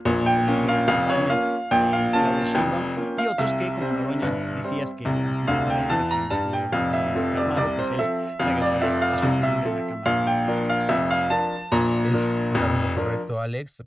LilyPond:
<<
  \new Staff \with { instrumentName = "Grand piano" } { \time 2/4 \key bes \lydian \tempo 4 = 72 r16 g''8 f''16 f''16 des''16 f''8 | g''16 f''16 a''8 g''8. f''16 | e''2~ | e''8 f''16 g''16 a''16 bes''16 a''16 g''16 |
f''16 e''8 d''16 d''16 c''16 e''8 | f''16 d''16 e''16 f''8 e''8. | f''16 g''8 f''16 e''16 f''16 a''8 | bes''4. r8 | }
  \new Staff \with { instrumentName = "Grand piano" } { \clef bass \time 2/4 \key bes \lydian <bes,, bes,>8 <bes des' f'>8 <f,, f,>8 <bes des' f'>8 | <bes,, bes,>8 <bes des' f'>8 <f,, f,>8 <bes des' f'>8 | <c, c>8 <g c' c''>8 <g,, g,>8 <g c' c''>8 | <c, c>8 <d, d>8 <e, e>8 <g, g>8 |
<f,, f,>8 <f c' a'>8 <c, c>8 <f c' a'>8 | <f,, f,>8 <f c' a'>8 <c, c>8 <f c' a'>8 | <bes,, bes,>8 <f d' bes'>8 <f,, f,>8 <f d' bes'>8 | <bes,, bes,>8 <f d' bes'>8 <f,, f,>8 <f d' bes'>8 | }
>>